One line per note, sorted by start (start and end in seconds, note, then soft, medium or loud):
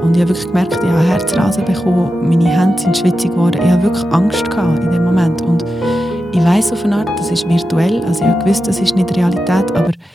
0.00 1.30 D#2 medium
0.00 0.44 D#3 soft
0.00 0.29 G#3 soft
0.00 0.54 F4 soft
0.00 0.72 G#4 medium
0.00 0.92 B4 medium
0.29 0.71 G#3 soft
0.54 0.97 F4 soft
0.72 0.93 A#4 medium
0.81 1.24 G#3 soft
0.92 1.13 B4 medium
1.08 1.35 D#3 soft
1.08 1.33 D#5 medium
1.32 3.59 D2 medium
1.32 2.48 D5 medium
1.61 2.02 A#3 soft
1.87 2.27 F4 soft
2.12 2.52 A#3 soft
2.38 2.78 D3 soft
2.46 2.85 F#5 medium
2.62 3.03 A#3 soft
2.85 3.28 F4 medium
2.85 3.61 F5 medium
3.13 3.53 A#3 soft
3.38 3.63 D3 soft
3.58 5.80 D#2 medium
3.58 4.36 D#5 medium
3.86 4.27 A#3 medium
4.11 4.52 D#4 soft
4.34 4.78 A#3 soft
4.34 5.48 A#4 medium
4.62 5.03 A#2 soft
4.86 5.27 A#3 soft
5.11 5.52 D#4 medium
5.35 5.76 A#3 soft
5.60 5.86 A#2 soft
5.81 8.20 D#2 medium
5.81 7.10 B4 medium
6.11 6.55 G#3 soft
6.36 6.85 F4 soft
6.65 7.14 G#3 soft
6.96 7.41 D#3 soft
7.07 8.24 G#5 medium
7.24 7.66 G#3 soft
7.50 7.91 F4 medium
7.76 8.16 G#3 soft
8.01 8.27 D#3 soft
8.21 9.87 D2 medium
8.21 9.37 F5 medium
8.50 8.91 A#3 soft
8.75 9.17 F4 soft
9.00 9.42 A#3 soft
9.27 9.67 D3 soft
9.36 9.57 D#5 medium
9.54 9.87 A#3 soft
9.54 9.77 B4 medium
9.75 9.87 F4 soft
9.75 9.87 D5 medium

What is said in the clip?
Und ich habe wirklich gemerkt, ich habe Herzrasen bekommen, meine Hände sind schwitzig geworden. Ich habe wirklich Angst gehabt in dem Moment. Und ich weiß auf eine Art, das ist virtuell, also ich gewusst, das ist nicht Realität, aber